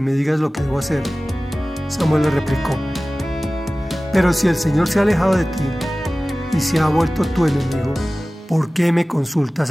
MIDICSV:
0, 0, Header, 1, 6, 480
1, 0, Start_track
1, 0, Tempo, 476948
1, 577, Time_signature, 4, 2, 24, 8
1, 9191, End_track
2, 0, Start_track
2, 0, Title_t, "Tonewheel organ"
2, 0, Program_c, 0, 16
2, 577, Note_on_c, 0, 73, 52
2, 577, Note_on_c, 0, 82, 53
2, 579, Note_on_c, 0, 85, 61
2, 581, Note_on_c, 0, 66, 59
2, 2480, Note_off_c, 0, 82, 0
2, 2482, Note_off_c, 0, 66, 0
2, 2496, Note_on_c, 0, 80, 54
2, 2498, Note_on_c, 0, 64, 58
2, 4143, Note_off_c, 0, 73, 0
2, 4144, Note_off_c, 0, 85, 0
2, 4161, Note_off_c, 0, 64, 0
2, 4183, Note_on_c, 0, 87, 67
2, 4188, Note_on_c, 0, 71, 55
2, 4189, Note_on_c, 0, 63, 61
2, 6058, Note_off_c, 0, 80, 0
2, 6079, Note_off_c, 0, 87, 0
2, 6081, Note_off_c, 0, 71, 0
2, 6082, Note_off_c, 0, 63, 0
2, 6097, Note_on_c, 0, 78, 55
2, 6101, Note_on_c, 0, 66, 60
2, 6102, Note_on_c, 0, 73, 54
2, 6105, Note_on_c, 0, 85, 67
2, 7994, Note_off_c, 0, 78, 0
2, 7996, Note_off_c, 0, 66, 0
2, 7997, Note_off_c, 0, 73, 0
2, 7998, Note_off_c, 0, 85, 0
2, 8013, Note_on_c, 0, 59, 54
2, 8015, Note_on_c, 0, 71, 57
2, 8016, Note_on_c, 0, 63, 54
2, 8018, Note_on_c, 0, 75, 68
2, 8020, Note_on_c, 0, 56, 60
2, 8236, Note_off_c, 0, 59, 0
2, 8237, Note_off_c, 0, 63, 0
2, 8237, Note_off_c, 0, 71, 0
2, 8239, Note_off_c, 0, 75, 0
2, 8240, Note_off_c, 0, 56, 0
2, 9191, End_track
3, 0, Start_track
3, 0, Title_t, "Cello"
3, 0, Program_c, 1, 42
3, 835, Note_on_c, 1, 58, 76
3, 1313, Note_on_c, 1, 59, 72
3, 1328, Note_off_c, 1, 58, 0
3, 1552, Note_on_c, 1, 61, 85
3, 1568, Note_off_c, 1, 59, 0
3, 2024, Note_on_c, 1, 64, 96
3, 2039, Note_off_c, 1, 61, 0
3, 2272, Note_on_c, 1, 63, 85
3, 2287, Note_off_c, 1, 64, 0
3, 2500, Note_off_c, 1, 63, 0
3, 2506, Note_on_c, 1, 63, 93
3, 2754, Note_on_c, 1, 61, 91
3, 2769, Note_off_c, 1, 63, 0
3, 3238, Note_on_c, 1, 64, 78
3, 3253, Note_off_c, 1, 61, 0
3, 3949, Note_off_c, 1, 64, 0
3, 4673, Note_on_c, 1, 56, 82
3, 5112, Note_off_c, 1, 56, 0
3, 5151, Note_on_c, 1, 58, 76
3, 5388, Note_on_c, 1, 59, 86
3, 5403, Note_off_c, 1, 58, 0
3, 5867, Note_on_c, 1, 63, 96
3, 5882, Note_off_c, 1, 59, 0
3, 6104, Note_on_c, 1, 61, 91
3, 6119, Note_off_c, 1, 63, 0
3, 6355, Note_on_c, 1, 59, 97
3, 6370, Note_off_c, 1, 61, 0
3, 6584, Note_on_c, 1, 61, 96
3, 6599, Note_off_c, 1, 59, 0
3, 7071, Note_on_c, 1, 59, 84
3, 7086, Note_off_c, 1, 61, 0
3, 7782, Note_off_c, 1, 59, 0
3, 8019, Note_on_c, 1, 56, 80
3, 8239, Note_off_c, 1, 56, 0
3, 9191, End_track
4, 0, Start_track
4, 0, Title_t, "Grand piano"
4, 0, Program_c, 2, 0
4, 565, Note_on_c, 2, 58, 89
4, 567, Note_on_c, 2, 61, 78
4, 575, Note_on_c, 2, 66, 83
4, 581, Note_on_c, 2, 73, 96
4, 755, Control_c, 2, 64, 127
4, 1016, Note_off_c, 2, 58, 0
4, 1017, Note_off_c, 2, 61, 0
4, 1020, Note_off_c, 2, 66, 0
4, 1024, Note_off_c, 2, 73, 0
4, 1052, Note_on_c, 2, 58, 60
4, 1057, Note_on_c, 2, 61, 54
4, 1062, Note_on_c, 2, 66, 54
4, 1071, Note_on_c, 2, 73, 64
4, 1499, Note_off_c, 2, 58, 0
4, 1502, Note_off_c, 2, 61, 0
4, 1504, Note_off_c, 2, 66, 0
4, 1509, Note_off_c, 2, 73, 0
4, 1535, Note_on_c, 2, 58, 59
4, 1540, Note_on_c, 2, 61, 57
4, 1549, Note_on_c, 2, 66, 55
4, 1549, Note_on_c, 2, 75, 67
4, 1981, Note_off_c, 2, 58, 0
4, 1984, Note_off_c, 2, 61, 0
4, 1988, Note_off_c, 2, 66, 0
4, 1988, Note_off_c, 2, 75, 0
4, 2012, Note_on_c, 2, 58, 62
4, 2018, Note_on_c, 2, 61, 55
4, 2025, Note_on_c, 2, 66, 52
4, 2028, Note_on_c, 2, 73, 69
4, 2460, Note_off_c, 2, 58, 0
4, 2463, Note_off_c, 2, 61, 0
4, 2466, Note_off_c, 2, 66, 0
4, 2468, Note_off_c, 2, 73, 0
4, 2487, Note_on_c, 2, 56, 79
4, 2494, Note_on_c, 2, 61, 69
4, 2500, Note_on_c, 2, 49, 55
4, 2502, Note_on_c, 2, 64, 70
4, 2509, Note_on_c, 2, 73, 86
4, 2514, Control_c, 2, 64, 0
4, 2676, Control_c, 2, 64, 127
4, 2937, Note_off_c, 2, 56, 0
4, 2941, Note_off_c, 2, 61, 0
4, 2944, Note_off_c, 2, 64, 0
4, 2948, Note_off_c, 2, 73, 0
4, 2972, Note_on_c, 2, 56, 62
4, 2974, Note_on_c, 2, 61, 60
4, 2981, Note_on_c, 2, 64, 59
4, 2986, Note_on_c, 2, 73, 73
4, 3180, Note_off_c, 2, 49, 0
4, 3420, Note_off_c, 2, 56, 0
4, 3421, Note_off_c, 2, 61, 0
4, 3424, Note_off_c, 2, 64, 0
4, 3426, Note_off_c, 2, 73, 0
4, 3448, Note_on_c, 2, 56, 59
4, 3455, Note_on_c, 2, 61, 59
4, 3464, Note_on_c, 2, 64, 62
4, 3470, Note_on_c, 2, 73, 68
4, 3897, Note_off_c, 2, 56, 0
4, 3901, Note_off_c, 2, 61, 0
4, 3905, Note_off_c, 2, 64, 0
4, 3908, Note_off_c, 2, 73, 0
4, 3931, Note_on_c, 2, 56, 80
4, 3936, Note_on_c, 2, 61, 69
4, 3941, Note_on_c, 2, 64, 70
4, 3953, Note_on_c, 2, 73, 87
4, 4162, Note_off_c, 2, 56, 0
4, 4177, Note_off_c, 2, 61, 0
4, 4177, Note_on_c, 2, 56, 85
4, 4180, Note_off_c, 2, 64, 0
4, 4183, Note_on_c, 2, 59, 78
4, 4186, Note_off_c, 2, 73, 0
4, 4187, Note_on_c, 2, 44, 69
4, 4190, Note_on_c, 2, 63, 78
4, 4193, Control_c, 2, 64, 0
4, 4197, Note_on_c, 2, 71, 91
4, 4384, Control_c, 2, 64, 127
4, 4843, Note_off_c, 2, 56, 0
4, 4846, Note_off_c, 2, 59, 0
4, 4849, Note_off_c, 2, 63, 0
4, 4853, Note_off_c, 2, 71, 0
4, 4862, Note_off_c, 2, 44, 0
4, 4889, Note_on_c, 2, 56, 62
4, 4895, Note_on_c, 2, 59, 61
4, 4901, Note_on_c, 2, 63, 59
4, 4909, Note_on_c, 2, 71, 72
4, 5336, Note_off_c, 2, 56, 0
4, 5339, Note_off_c, 2, 59, 0
4, 5342, Note_off_c, 2, 63, 0
4, 5347, Note_off_c, 2, 71, 0
4, 5367, Note_on_c, 2, 56, 64
4, 5372, Note_on_c, 2, 59, 59
4, 5381, Note_on_c, 2, 63, 59
4, 5387, Note_on_c, 2, 73, 74
4, 5815, Note_off_c, 2, 56, 0
4, 5818, Note_off_c, 2, 59, 0
4, 5822, Note_off_c, 2, 63, 0
4, 5825, Note_off_c, 2, 73, 0
4, 5845, Note_on_c, 2, 56, 63
4, 5851, Note_on_c, 2, 59, 60
4, 5860, Note_on_c, 2, 63, 57
4, 5865, Note_on_c, 2, 71, 69
4, 6070, Note_off_c, 2, 59, 0
4, 6085, Note_on_c, 2, 59, 69
4, 6090, Note_off_c, 2, 56, 0
4, 6090, Note_on_c, 2, 61, 64
4, 6096, Note_on_c, 2, 66, 65
4, 6098, Note_off_c, 2, 63, 0
4, 6100, Note_off_c, 2, 71, 0
4, 6105, Note_on_c, 2, 73, 78
4, 6106, Control_c, 2, 64, 0
4, 6278, Control_c, 2, 64, 127
4, 6755, Note_off_c, 2, 59, 0
4, 6757, Note_off_c, 2, 61, 0
4, 6760, Note_off_c, 2, 66, 0
4, 6765, Note_off_c, 2, 73, 0
4, 6804, Note_on_c, 2, 59, 69
4, 6813, Note_on_c, 2, 61, 60
4, 6816, Note_on_c, 2, 66, 61
4, 6826, Note_on_c, 2, 71, 76
4, 7252, Note_off_c, 2, 59, 0
4, 7257, Note_off_c, 2, 61, 0
4, 7258, Note_off_c, 2, 66, 0
4, 7263, Note_off_c, 2, 71, 0
4, 7280, Note_on_c, 2, 59, 68
4, 7285, Note_on_c, 2, 61, 60
4, 7295, Note_on_c, 2, 66, 61
4, 7303, Note_on_c, 2, 70, 73
4, 7730, Note_off_c, 2, 59, 0
4, 7733, Note_off_c, 2, 61, 0
4, 7737, Note_off_c, 2, 66, 0
4, 7742, Note_off_c, 2, 70, 0
4, 7758, Note_on_c, 2, 59, 78
4, 7764, Note_on_c, 2, 61, 71
4, 7767, Note_on_c, 2, 66, 73
4, 7777, Note_on_c, 2, 76, 89
4, 7998, Note_off_c, 2, 59, 0
4, 8008, Note_off_c, 2, 61, 0
4, 8010, Note_off_c, 2, 66, 0
4, 8013, Note_on_c, 2, 59, 71
4, 8015, Note_off_c, 2, 76, 0
4, 8015, Note_on_c, 2, 71, 84
4, 8017, Note_on_c, 2, 56, 78
4, 8018, Note_on_c, 2, 32, 73
4, 8018, Note_on_c, 2, 63, 70
4, 8025, Control_c, 2, 64, 0
4, 8121, Control_c, 2, 64, 127
4, 8236, Note_off_c, 2, 59, 0
4, 8237, Note_off_c, 2, 71, 0
4, 8238, Note_off_c, 2, 32, 0
4, 8238, Note_off_c, 2, 56, 0
4, 8238, Note_off_c, 2, 63, 0
4, 8267, Control_c, 2, 64, 0
4, 9191, End_track
5, 0, Start_track
5, 0, Title_t, "Fingered electric bass"
5, 0, Program_c, 3, 33
5, 578, Note_on_c, 3, 30, 86
5, 775, Note_off_c, 3, 30, 0
5, 813, Note_on_c, 3, 30, 82
5, 1012, Note_off_c, 3, 30, 0
5, 1059, Note_on_c, 3, 30, 83
5, 1256, Note_off_c, 3, 30, 0
5, 1294, Note_on_c, 3, 30, 84
5, 1592, Note_off_c, 3, 30, 0
5, 1777, Note_on_c, 3, 30, 77
5, 1975, Note_off_c, 3, 30, 0
5, 2017, Note_on_c, 3, 30, 86
5, 2215, Note_off_c, 3, 30, 0
5, 2252, Note_on_c, 3, 30, 78
5, 2496, Note_on_c, 3, 37, 94
5, 2511, Note_off_c, 3, 30, 0
5, 2694, Note_off_c, 3, 37, 0
5, 2734, Note_on_c, 3, 37, 86
5, 2933, Note_off_c, 3, 37, 0
5, 2976, Note_on_c, 3, 37, 82
5, 3174, Note_off_c, 3, 37, 0
5, 3211, Note_on_c, 3, 37, 89
5, 3510, Note_off_c, 3, 37, 0
5, 3694, Note_on_c, 3, 37, 82
5, 3893, Note_off_c, 3, 37, 0
5, 3934, Note_on_c, 3, 37, 82
5, 4133, Note_off_c, 3, 37, 0
5, 4173, Note_on_c, 3, 32, 89
5, 4569, Note_off_c, 3, 32, 0
5, 4651, Note_on_c, 3, 32, 91
5, 4851, Note_off_c, 3, 32, 0
5, 4893, Note_on_c, 3, 32, 85
5, 5092, Note_off_c, 3, 32, 0
5, 5133, Note_on_c, 3, 32, 95
5, 5430, Note_off_c, 3, 32, 0
5, 5614, Note_on_c, 3, 32, 93
5, 5812, Note_off_c, 3, 32, 0
5, 5850, Note_on_c, 3, 32, 94
5, 6049, Note_off_c, 3, 32, 0
5, 6092, Note_on_c, 3, 30, 84
5, 6486, Note_off_c, 3, 30, 0
5, 6571, Note_on_c, 3, 30, 93
5, 6769, Note_off_c, 3, 30, 0
5, 6810, Note_on_c, 3, 30, 91
5, 7008, Note_off_c, 3, 30, 0
5, 7045, Note_on_c, 3, 30, 92
5, 7344, Note_off_c, 3, 30, 0
5, 7533, Note_on_c, 3, 30, 88
5, 7730, Note_off_c, 3, 30, 0
5, 7775, Note_on_c, 3, 30, 93
5, 7971, Note_off_c, 3, 30, 0
5, 8006, Note_on_c, 3, 32, 90
5, 8232, Note_off_c, 3, 32, 0
5, 9191, End_track
6, 0, Start_track
6, 0, Title_t, "Drums"
6, 576, Note_on_c, 9, 42, 54
6, 577, Note_on_c, 9, 36, 98
6, 677, Note_off_c, 9, 36, 0
6, 677, Note_off_c, 9, 42, 0
6, 822, Note_on_c, 9, 42, 62
6, 923, Note_off_c, 9, 42, 0
6, 1057, Note_on_c, 9, 42, 70
6, 1059, Note_on_c, 9, 38, 97
6, 1158, Note_off_c, 9, 42, 0
6, 1159, Note_off_c, 9, 38, 0
6, 1295, Note_on_c, 9, 36, 74
6, 1301, Note_on_c, 9, 42, 60
6, 1396, Note_off_c, 9, 36, 0
6, 1401, Note_off_c, 9, 42, 0
6, 1532, Note_on_c, 9, 42, 69
6, 1538, Note_on_c, 9, 36, 83
6, 1633, Note_off_c, 9, 42, 0
6, 1639, Note_off_c, 9, 36, 0
6, 1776, Note_on_c, 9, 42, 63
6, 1877, Note_off_c, 9, 42, 0
6, 2015, Note_on_c, 9, 42, 70
6, 2016, Note_on_c, 9, 38, 95
6, 2115, Note_off_c, 9, 42, 0
6, 2117, Note_off_c, 9, 38, 0
6, 2255, Note_on_c, 9, 38, 32
6, 2255, Note_on_c, 9, 42, 68
6, 2355, Note_off_c, 9, 38, 0
6, 2356, Note_off_c, 9, 42, 0
6, 2493, Note_on_c, 9, 42, 59
6, 2497, Note_on_c, 9, 36, 98
6, 2594, Note_off_c, 9, 42, 0
6, 2598, Note_off_c, 9, 36, 0
6, 2736, Note_on_c, 9, 42, 65
6, 2837, Note_off_c, 9, 42, 0
6, 2973, Note_on_c, 9, 42, 70
6, 2974, Note_on_c, 9, 38, 103
6, 3073, Note_off_c, 9, 42, 0
6, 3074, Note_off_c, 9, 38, 0
6, 3215, Note_on_c, 9, 36, 68
6, 3219, Note_on_c, 9, 42, 60
6, 3316, Note_off_c, 9, 36, 0
6, 3319, Note_off_c, 9, 42, 0
6, 3451, Note_on_c, 9, 42, 70
6, 3459, Note_on_c, 9, 36, 79
6, 3552, Note_off_c, 9, 42, 0
6, 3560, Note_off_c, 9, 36, 0
6, 3697, Note_on_c, 9, 42, 65
6, 3698, Note_on_c, 9, 36, 85
6, 3798, Note_off_c, 9, 36, 0
6, 3798, Note_off_c, 9, 42, 0
6, 3932, Note_on_c, 9, 42, 75
6, 3933, Note_on_c, 9, 38, 102
6, 4032, Note_off_c, 9, 42, 0
6, 4033, Note_off_c, 9, 38, 0
6, 4172, Note_on_c, 9, 38, 32
6, 4173, Note_on_c, 9, 42, 71
6, 4177, Note_on_c, 9, 36, 89
6, 4273, Note_off_c, 9, 38, 0
6, 4273, Note_off_c, 9, 42, 0
6, 4278, Note_off_c, 9, 36, 0
6, 4416, Note_on_c, 9, 42, 57
6, 4517, Note_off_c, 9, 42, 0
6, 4656, Note_on_c, 9, 42, 67
6, 4757, Note_off_c, 9, 42, 0
6, 4891, Note_on_c, 9, 42, 76
6, 4892, Note_on_c, 9, 38, 104
6, 4992, Note_off_c, 9, 42, 0
6, 4993, Note_off_c, 9, 38, 0
6, 5133, Note_on_c, 9, 36, 71
6, 5136, Note_on_c, 9, 42, 64
6, 5234, Note_off_c, 9, 36, 0
6, 5237, Note_off_c, 9, 42, 0
6, 5361, Note_on_c, 9, 42, 68
6, 5375, Note_on_c, 9, 36, 87
6, 5461, Note_off_c, 9, 42, 0
6, 5475, Note_off_c, 9, 36, 0
6, 5613, Note_on_c, 9, 42, 70
6, 5714, Note_off_c, 9, 42, 0
6, 5848, Note_on_c, 9, 42, 73
6, 5849, Note_on_c, 9, 38, 99
6, 5949, Note_off_c, 9, 42, 0
6, 5950, Note_off_c, 9, 38, 0
6, 6091, Note_on_c, 9, 38, 33
6, 6092, Note_on_c, 9, 42, 68
6, 6093, Note_on_c, 9, 36, 93
6, 6192, Note_off_c, 9, 38, 0
6, 6192, Note_off_c, 9, 42, 0
6, 6193, Note_off_c, 9, 36, 0
6, 6331, Note_on_c, 9, 42, 59
6, 6432, Note_off_c, 9, 42, 0
6, 6567, Note_on_c, 9, 42, 68
6, 6667, Note_off_c, 9, 42, 0
6, 6805, Note_on_c, 9, 42, 79
6, 6806, Note_on_c, 9, 38, 106
6, 6905, Note_off_c, 9, 42, 0
6, 6907, Note_off_c, 9, 38, 0
6, 7047, Note_on_c, 9, 36, 75
6, 7050, Note_on_c, 9, 42, 65
6, 7147, Note_off_c, 9, 36, 0
6, 7151, Note_off_c, 9, 42, 0
6, 7282, Note_on_c, 9, 42, 72
6, 7288, Note_on_c, 9, 38, 50
6, 7290, Note_on_c, 9, 36, 93
6, 7383, Note_off_c, 9, 42, 0
6, 7389, Note_off_c, 9, 38, 0
6, 7390, Note_off_c, 9, 36, 0
6, 7407, Note_on_c, 9, 38, 47
6, 7508, Note_off_c, 9, 38, 0
6, 7526, Note_on_c, 9, 38, 67
6, 7526, Note_on_c, 9, 42, 65
6, 7627, Note_off_c, 9, 38, 0
6, 7627, Note_off_c, 9, 42, 0
6, 7649, Note_on_c, 9, 38, 61
6, 7750, Note_off_c, 9, 38, 0
6, 7766, Note_on_c, 9, 42, 78
6, 7867, Note_off_c, 9, 42, 0
6, 8008, Note_on_c, 9, 49, 78
6, 8009, Note_on_c, 9, 36, 97
6, 8108, Note_off_c, 9, 49, 0
6, 8110, Note_off_c, 9, 36, 0
6, 9191, End_track
0, 0, End_of_file